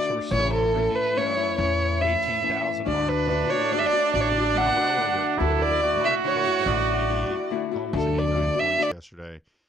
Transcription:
Already playing: nylon-string guitar D3 A3 D4
0.11 nylon-string guitar A3 D4 F#4
0.31 upright bass A1, nylon-string guitar A2 E3 A3 C#4 E4, violin C#5
0.53 violin A4
0.74 nylon-string guitar E3 A3 C#4 E4
0.95 violin B4
1.16 nylon-string guitar E3 A3 C#4 E4, violin C#5
1.36 nylon-string guitar A3 C#4 E4
1.57 upright bass E2, nylon-string guitar A2 E3 A3 C#4 E4, violin C#5
2.00 nylon-string guitar E3 A3 C#4 E4, violin E5
2.42 nylon-string guitar E3 A3 C#4 E4
2.85 upright bass D2, nylon-string guitar D3 A3 D4 F#4, trumpet D4, violin D5
3.09 violin B4
3.29 nylon-string guitar D3 A3 D4 F#4
3.50 nylon-string guitar A3 D4 F#4, violin C#5
3.71 nylon-string guitar D3 A3 D4 F#4, violin D5
3.79 violin E5
3.86 violin D5
3.93 nylon-string guitar A3 D4 F#4
4.13 upright bass A1, nylon-string guitar D3 A3 D4 F#4, violin D5
4.20 violin C#5
4.29 violin D5
4.56 nylon-string guitar D3 A3 D4 F#4, violin F#5
4.76 nylon-string guitar A3 D4 F#4
4.97 nylon-string guitar D3 A3 D4 F#4
5.38 upright bass D2, nylon-string guitar D3 A3 E4 F#4, trumpet E4, violin A4
5.62 violin D5
5.82 nylon-string guitar D3 A3 E4 F#4, trumpet F#4
6.04 nylon-string guitar A3 E4 F#4, violin E5
6.24 nylon-string guitar D3 A3 E4 F#4, violin C#5
6.46 nylon-string guitar A3 E4 F#4
6.66 upright bass A1, nylon-string guitar D3 A3 E4 F#4, violin D5
7.08 nylon-string guitar D3 A3 E4 F#4
7.30 nylon-string guitar A3 E4 F#4
7.50 nylon-string guitar D3 A3 E4 F#4
7.71 nylon-string guitar A3 E4 F#4
7.93 upright bass D2, nylon-string guitar D3 A3 D4 F#4, violin A4
8.18 violin D5
8.35 nylon-string guitar D3 A3 D4 F#4
8.56 nylon-string guitar A3 D4 F#4, violin E5
8.78 nylon-string guitar D3 A3 D4 F#4
8.82 violin D5

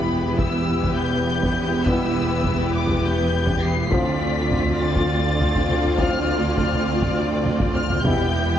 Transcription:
Already playing: double bass section E1, cello section E2, viola section B3 E4, violin section G4 B4 B5
0.38 violin section E6, taiko
0.82 taiko
0.97 violin section G6
1.42 taiko
1.85 trombone section B2 G3, french horn section B3 E4, violin section E6, taiko
2.44 taiko
2.74 violin section D6
2.88 taiko
3.04 violin section G6
3.47 taiko
3.62 violin section C7
3.90 double bass section D2, cello section D2, trombone section A2 F3, viola section C4 F4, french horn section C4 F4, violin section F4 D5 B6, taiko
4.50 taiko
4.66 taiko low
4.80 violin section A6
4.95 taiko
5.40 taiko low
5.55 taiko
5.69 taiko low
5.84 taiko low
5.96 trombone section A2 F3, french horn section C4 F4, violin section F6, taiko
6.57 violin section F6, taiko
6.72 taiko low
7.01 taiko
7.45 taiko low
7.60 taiko
7.74 violin section F6, taiko low
7.89 taiko low
8.01 double bass section E1, cello section E2, trombone section B2 G3, viola section B3, french horn section B3 E4, violin section G4 G5 G6, taiko
8.06 viola section E4

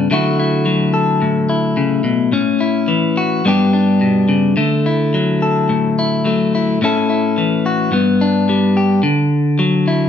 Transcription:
0.11 clean electric guitar D3 F#3 A3 E4 F#4
0.39 clean electric guitar E4
0.66 clean electric guitar F#3
0.94 clean electric guitar A4
1.22 clean electric guitar A2
1.49 clean electric guitar E4
1.77 clean electric guitar C#3
2.04 clean electric guitar B2
2.32 clean electric guitar A2 C#4
2.60 clean electric guitar E4
2.88 clean electric guitar E3
3.17 clean electric guitar F#4
3.45 clean electric guitar G2 G3 B3 D4 G4
3.73 clean electric guitar D4
4.01 clean electric guitar B2
4.29 clean electric guitar C#3
4.57 clean electric guitar D3 A3
4.86 clean electric guitar E4
5.14 clean electric guitar F#3
5.42 clean electric guitar A4
5.69 clean electric guitar A2
5.99 clean electric guitar E4
6.25 clean electric guitar F#3 A3
6.55 clean electric guitar E4
6.82 clean electric guitar A2 C#4 E4 A4, muted clean electric guitar stroke
7.10 clean electric guitar E4
7.38 clean electric guitar E3
7.66 clean electric guitar F#4
7.92 clean electric guitar G2 B3
8.21 clean electric guitar D4
8.49 clean electric guitar G3
8.77 clean electric guitar G4
9.03 clean electric guitar D3
9.59 clean electric guitar F#3
9.88 clean electric guitar E4

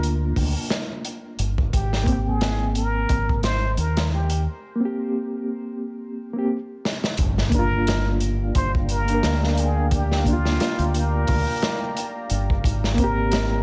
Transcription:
Already playing: fingered electric bass D2, reed electric piano A#3 D4 F4, muted trumpet A#4
0.03 closed hi-hat
0.36 fingered electric bass D2, kick, open hi-hat
0.70 snare, closed hi-hat
1.05 closed hi-hat
1.39 fingered electric bass G1, closed hi-hat
1.58 kick
1.73 fingered electric bass G#1, muted trumpet G4, kick, closed hi-hat
1.93 snare
2.03 reed electric piano A#3, kick, closed hi-hat
2.08 reed electric piano C4
2.12 reed electric piano G5
2.28 muted trumpet G#4
2.41 snare, closed hi-hat
2.75 muted trumpet A#4, closed hi-hat
3.09 fingered electric bass G#1, kick, closed hi-hat
3.29 kick
3.43 muted trumpet C5, snare, closed hi-hat
3.77 fingered electric bass D#2, muted trumpet A#4, closed hi-hat
3.97 snare, closed hi-hat
4.13 muted trumpet G4
4.30 closed hi-hat
4.76 reed electric piano A#3
4.80 reed electric piano C4
4.85 reed electric piano G4
6.34 reed electric piano A#3 C4
6.39 reed electric piano G4
6.85 snare
7.04 snare
7.17 fingered electric bass G1, ambient pad D5 F5 G5 A#5, kick, closed hi-hat, impact
7.38 snare
7.49 reed electric piano A#3, kick, closed hi-hat
7.54 reed electric piano D4, muted trumpet A#4
7.59 reed electric piano F4
7.87 snare, closed hi-hat
8.20 closed hi-hat
8.55 fingered electric bass G1, muted trumpet C5, kick, closed hi-hat
8.75 kick
8.89 muted trumpet A#4, closed hi-hat
9.05 reed electric piano A#3, closed hi-hat
9.10 reed electric piano D4
9.14 reed electric piano A#4
9.23 fingered electric bass D2, snare, closed hi-hat
9.44 snare
9.53 muted trumpet A#4
9.57 muted trumpet G#4, closed hi-hat
9.91 muted trumpet G4, kick, closed hi-hat
10.12 snare
10.24 reed electric piano A#3, kick, closed hi-hat
10.28 reed electric piano D4, muted trumpet F4
10.33 reed electric piano F4
10.45 snare
10.60 snare, closed hi-hat
10.79 fingered electric bass D2, closed hi-hat
10.94 muted trumpet A#4, closed hi-hat
11.27 fingered electric bass D2, kick, open hi-hat
11.62 snare, closed hi-hat
11.97 closed hi-hat
12.30 fingered electric bass G1, closed hi-hat
12.50 kick
12.64 fingered electric bass G#1, ambient pad G#3 C5 G5, kick, closed hi-hat
12.84 snare
12.94 reed electric piano A#3, kick, closed hi-hat
12.99 reed electric piano C4, muted trumpet A#4
13.04 reed electric piano G4
13.32 snare, closed hi-hat

